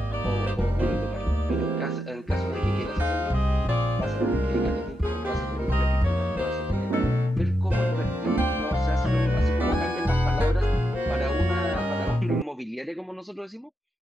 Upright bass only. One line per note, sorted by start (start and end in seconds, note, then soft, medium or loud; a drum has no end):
0.00 0.23 G#1 medium
0.24 0.58 G1 medium
0.58 0.92 F1 medium
0.92 1.26 G1 medium
1.26 1.60 D2 medium
2.28 2.62 F2 medium
2.62 2.82 G2 medium
2.83 muted upright bass stroke soft
2.96 3.29 D#2 medium
3.30 3.63 C2 medium
3.65 3.97 A#1 medium
3.99 4.31 G#1 medium
4.32 4.65 C2 medium
4.65 4.85 D2 medium
4.87 muted upright bass stroke soft
5.00 5.33 D#2 medium
5.34 5.67 C#2 medium
5.68 6.01 C2 medium
6.01 6.34 F2 loud
6.35 6.68 D#2 medium
6.69 7.02 G2 medium
7.03 7.36 B2 medium
7.37 7.69 F#2 medium
7.70 8.03 A#2 medium
8.04 8.37 F2 medium
8.37 8.57 D2 medium
8.58 muted upright bass stroke soft
8.71 9.04 C2 medium
9.04 9.37 B1 medium
9.38 9.71 D2 medium
9.72 10.04 E2 medium
10.05 10.38 E1 medium
10.39 10.72 F#1 medium
10.73 10.92 A#1 medium
10.94 muted upright bass stroke soft
11.06 11.39 C#2 medium
11.40 11.72 F2 medium
11.73 12.06 G2 medium
12.07 12.40 A#2 medium